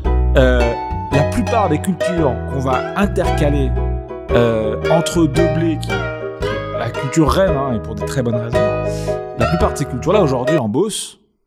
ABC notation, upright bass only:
X:1
M:4/4
L:1/8
Q:"Swing" 1/4=113
K:G#m
V:1 name="Upright bass" clef=bass
B,,,3 F,, F,,4 | E,,3 B,,, B,,,4 | D,,3 A,,, A,,,4 | G,,,3 D,, D,,4 |
G,,,3 D,, D,,4 |]